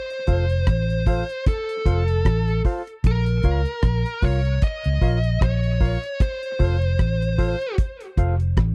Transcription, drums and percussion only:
0.10 closed hi-hat soft
0.27 kick medium
0.27 closed hi-hat medium
0.50 closed hi-hat soft
0.67 kick loud
0.67 cross-stick loud
0.67 closed hi-hat medium
0.90 closed hi-hat soft
1.06 kick medium
1.06 open hi-hat medium
1.29 closed hi-hat soft
1.46 kick loud
1.46 closed hi-hat medium
1.69 closed hi-hat medium
1.86 kick medium
1.86 closed hi-hat medium
2.08 closed hi-hat medium
2.25 kick medium
2.25 cross-stick medium
2.25 closed hi-hat medium
2.48 closed hi-hat soft
2.65 kick medium
2.65 open hi-hat medium
2.87 closed hi-hat medium
3.04 kick loud
3.04 closed hi-hat loud
3.26 closed hi-hat soft
3.43 kick medium
3.43 closed hi-hat medium
3.65 closed hi-hat medium
3.83 kick loud
3.83 cross-stick loud
3.83 closed hi-hat medium
4.06 closed hi-hat medium
4.22 kick medium
4.22 open hi-hat medium
4.45 closed hi-hat medium
4.62 kick loud
4.62 closed hi-hat medium
4.84 closed hi-hat medium
5.01 kick medium
5.01 open hi-hat soft
5.24 closed hi-hat soft
5.41 kick loud
5.41 cross-stick loud
5.41 closed hi-hat medium
5.64 closed hi-hat soft
5.81 kick medium
5.81 open hi-hat medium
6.03 closed hi-hat medium
6.20 kick loud
6.20 closed hi-hat loud
6.43 closed hi-hat medium
6.59 kick medium
6.59 open hi-hat medium
6.82 closed hi-hat medium
6.99 kick loud
6.99 cross-stick medium
6.99 closed hi-hat medium
7.22 closed hi-hat medium
7.38 kick medium
7.38 open hi-hat medium
7.61 closed hi-hat soft
7.78 kick loud
7.78 closed hi-hat medium
8.01 closed hi-hat medium
8.17 kick medium
8.17 closed hi-hat medium
8.40 closed hi-hat medium
8.57 kick medium
8.57 cross-stick loud
8.57 closed hi-hat medium

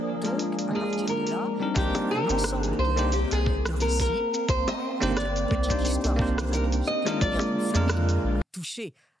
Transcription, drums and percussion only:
0.25 open hi-hat soft
0.39 open hi-hat medium
0.59 open hi-hat soft
0.93 open hi-hat soft
1.08 open hi-hat medium
1.27 open hi-hat soft
1.76 kick loud
1.76 open hi-hat medium
1.76 shaker medium
1.95 open hi-hat soft
1.95 high bongo medium
1.95 shaker soft
2.29 open hi-hat soft
2.29 shaker medium
2.44 cross-stick medium
2.44 open hi-hat medium
2.44 shaker medium
2.63 open hi-hat soft
2.63 shaker soft
2.97 open hi-hat soft
2.97 shaker medium
3.12 open hi-hat medium
3.12 shaker medium
3.31 open hi-hat soft
3.31 shaker soft
3.46 kick loud
3.65 cross-stick medium
3.65 shaker medium
3.80 open hi-hat medium
3.80 shaker medium
4.00 kick medium
4.00 open hi-hat soft
4.00 shaker soft
4.34 shaker medium
4.48 kick loud
4.48 open hi-hat medium
4.48 shaker medium
4.68 open hi-hat soft
4.68 high bongo medium
4.68 shaker soft
5.02 open hi-hat soft
5.02 high bongo soft
5.02 shaker medium
5.17 cross-stick medium
5.17 open hi-hat medium
5.17 shaker medium
5.36 open hi-hat soft
5.36 shaker soft
5.51 kick loud
5.70 kick medium
5.70 open hi-hat soft
5.70 shaker medium
5.85 open hi-hat medium
5.85 shaker medium
6.04 open hi-hat soft
6.04 shaker soft
6.19 kick loud
6.38 cross-stick medium
6.38 shaker medium
6.53 open hi-hat medium
6.53 shaker medium
6.72 open hi-hat soft
6.72 shaker soft
7.06 open hi-hat soft
7.06 high bongo medium
7.06 shaker medium
7.21 kick loud
7.21 open hi-hat medium
7.21 shaker medium
7.39 open hi-hat soft
7.39 high bongo medium
7.39 shaker soft
7.75 open hi-hat soft
7.75 shaker medium
7.89 cross-stick medium
7.89 open hi-hat medium
7.89 shaker medium
8.09 open hi-hat soft
8.09 shaker soft

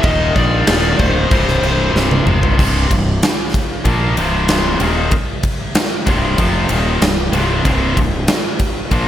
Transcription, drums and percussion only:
0.03 kick loud
0.03 crash medium
0.36 kick medium
0.36 crash medium
0.67 snare loud
0.67 crash medium
0.99 kick medium
0.99 crash medium
1.31 kick loud
1.31 crash medium
1.48 snare soft
1.63 crash medium
1.96 snare medium
2.11 high tom medium
2.27 mid tom loud
2.43 floor tom medium
2.59 kick loud
2.59 crash loud
2.91 kick medium
2.91 ride medium
3.23 snare loud
3.23 ride loud
3.54 kick medium
3.54 ride medium
3.85 kick medium
3.85 ride medium
4.17 ride medium
4.48 snare loud
4.48 ride medium
4.80 ride medium
5.11 kick loud
5.11 ride medium
5.43 kick medium
5.43 ride medium
5.75 snare loud
5.75 ride loud
6.07 kick medium
6.07 ride medium
6.38 kick medium
6.38 ride loud
6.69 ride medium
7.02 snare loud
7.02 ride loud
7.33 ride medium
7.65 kick loud
7.65 ride loud
7.97 kick medium
7.97 ride medium
8.28 snare loud
8.28 ride loud
8.59 kick medium
8.59 ride medium
8.91 kick medium
8.91 ride loud

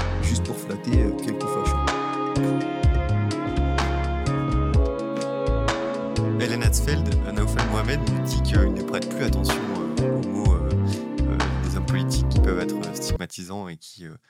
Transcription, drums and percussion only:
0.23 closed hi-hat soft
0.45 closed hi-hat medium
0.71 closed hi-hat soft
0.93 kick loud
0.93 closed hi-hat medium
1.19 closed hi-hat soft
1.41 closed hi-hat medium
1.66 closed hi-hat soft
1.88 clap loud
1.88 closed hi-hat medium
2.13 closed hi-hat soft
2.36 closed hi-hat medium
2.61 closed hi-hat soft
2.83 kick loud
2.83 closed hi-hat medium
3.09 closed hi-hat soft
3.31 closed hi-hat medium
3.56 closed hi-hat soft
3.79 clap loud
3.79 closed hi-hat medium
4.04 closed hi-hat soft
4.26 closed hi-hat medium
4.52 closed hi-hat soft
4.74 kick loud
4.74 closed hi-hat medium
4.99 closed hi-hat soft
5.21 closed hi-hat medium
5.47 closed hi-hat soft
5.69 clap loud
5.69 closed hi-hat medium
5.94 closed hi-hat soft
6.16 closed hi-hat medium
6.42 closed hi-hat soft
6.64 kick loud
6.64 closed hi-hat medium
6.90 closed hi-hat soft
7.12 kick medium
7.12 closed hi-hat medium
7.37 closed hi-hat soft
7.59 clap loud
7.59 closed hi-hat medium
7.85 closed hi-hat soft
8.07 closed hi-hat medium
8.32 closed hi-hat soft
8.54 kick loud
8.54 closed hi-hat medium
8.80 closed hi-hat soft
9.02 closed hi-hat medium
9.28 closed hi-hat soft
9.50 clap loud
9.50 closed hi-hat medium
9.75 closed hi-hat soft
9.97 closed hi-hat medium
10.23 closed hi-hat soft
10.45 kick loud
10.45 closed hi-hat medium
10.71 closed hi-hat soft
10.93 closed hi-hat medium
11.18 closed hi-hat soft
11.41 clap loud
11.41 closed hi-hat medium
11.66 closed hi-hat soft
11.88 closed hi-hat medium
12.14 closed hi-hat soft
12.36 kick loud
12.36 closed hi-hat medium
12.61 closed hi-hat soft
12.83 closed hi-hat medium
13.09 closed hi-hat soft

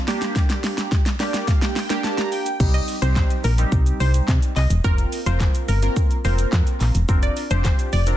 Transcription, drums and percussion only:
0.08 snare loud
0.08 open hi-hat medium
0.08 shaker medium
0.22 snare loud
0.22 closed hi-hat medium
0.22 shaker medium
0.36 kick loud
0.36 snare loud
0.36 shaker medium
0.50 snare loud
0.50 closed hi-hat medium
0.50 shaker medium
0.64 snare loud
0.64 open hi-hat medium
0.64 shaker medium
0.78 snare loud
0.78 closed hi-hat medium
0.78 shaker medium
0.92 kick loud
0.92 snare loud
0.92 shaker medium
1.06 snare loud
1.06 closed hi-hat medium
1.06 shaker medium
1.20 snare loud
1.20 open hi-hat medium
1.20 shaker medium
1.34 snare loud
1.34 closed hi-hat medium
1.34 shaker medium
1.48 kick loud
1.48 snare loud
1.48 shaker medium
1.62 snare loud
1.62 closed hi-hat soft
1.62 shaker soft
1.76 snare loud
1.76 open hi-hat medium
1.76 shaker medium
1.90 snare loud
1.90 closed hi-hat medium
1.90 shaker medium
2.04 snare loud
2.04 shaker medium
2.18 snare loud
2.18 closed hi-hat medium
2.18 shaker medium
2.32 open hi-hat medium
2.32 shaker medium
2.46 closed hi-hat medium
2.46 shaker medium
2.60 kick loud
2.60 crash loud
2.60 shaker medium
2.74 closed hi-hat medium
2.74 shaker medium
2.88 open hi-hat medium
2.88 shaker medium
3.02 closed hi-hat medium
3.02 shaker medium
3.16 kick loud
3.16 snare loud
3.16 clap loud
3.16 shaker medium
3.30 closed hi-hat medium
3.30 shaker medium
3.44 open hi-hat medium
3.44 shaker medium
3.58 closed hi-hat medium
3.58 shaker medium
3.72 kick loud
3.72 shaker medium
3.86 closed hi-hat soft
3.86 shaker soft
4.00 open hi-hat medium
4.00 shaker medium
4.14 closed hi-hat medium
4.14 shaker medium
4.28 kick loud
4.28 snare loud
4.28 clap loud
4.28 shaker medium
4.42 closed hi-hat medium
4.42 shaker medium
4.56 clap medium
4.56 open hi-hat medium
4.56 shaker medium
4.70 closed hi-hat medium
4.70 shaker medium
4.84 kick loud
4.84 shaker medium
4.98 closed hi-hat medium
4.98 shaker medium
5.12 open hi-hat medium
5.12 shaker medium
5.26 closed hi-hat medium
5.26 shaker medium
5.40 kick loud
5.40 snare loud
5.40 clap loud
5.40 shaker medium
5.55 closed hi-hat medium
5.55 shaker medium
5.68 open hi-hat medium
5.68 shaker medium
5.83 closed hi-hat medium
5.83 shaker medium
5.96 kick loud
5.96 shaker medium
6.11 closed hi-hat soft
6.11 shaker soft
6.25 open hi-hat medium
6.25 shaker medium
6.39 closed hi-hat medium
6.39 shaker medium
6.53 kick loud
6.53 snare loud
6.53 clap loud
6.53 shaker medium
6.67 closed hi-hat medium
6.67 shaker medium
6.81 clap medium
6.81 open hi-hat medium
6.81 shaker medium
6.95 closed hi-hat medium
6.95 shaker medium
7.09 kick loud
7.09 shaker medium
7.23 closed hi-hat medium
7.23 shaker medium
7.37 open hi-hat medium
7.37 shaker medium
7.51 closed hi-hat medium
7.51 shaker medium
7.65 kick loud
7.65 snare loud
7.65 clap loud
7.65 shaker medium
7.79 closed hi-hat medium
7.79 shaker medium
7.93 open hi-hat medium
7.93 shaker medium
8.07 closed hi-hat medium
8.07 shaker medium

